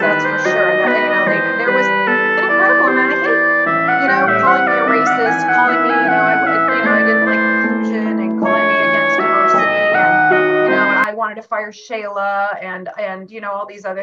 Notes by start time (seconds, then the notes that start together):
0.02 D#2 B4
0.25 C5
0.45 F#3 D#5
0.84 B3 B4
1.08 D#5
1.26 E2 C5
1.66 G3 B4
2.07 B3 A4
2.48 E4 D5
2.87 G4 C5
3.26 E4 D5
3.66 A1 E5
3.88 F#5
4.07 G3 G5
4.28 E5
4.46 C4 E4 F#5
4.67 D5
4.86 G#1 E5
5.07 F#5
5.25 E3 G#5
5.49 F#5
5.66 B3 E4 E5
5.90 G#5
6.05 A1
6.09 F#5
6.44 E3 E5
6.69 C5
6.83 A3 D5
7.22 E4
7.27 C5
7.64 A3
8.05 E4
8.42 A#1 C#5
8.80 E3
9.18 F#3 F#4 E5
9.54 B1
9.59 D#5
9.91 D#3 F#5
10.30 F#3 F#4 D#5
10.67 C2 C5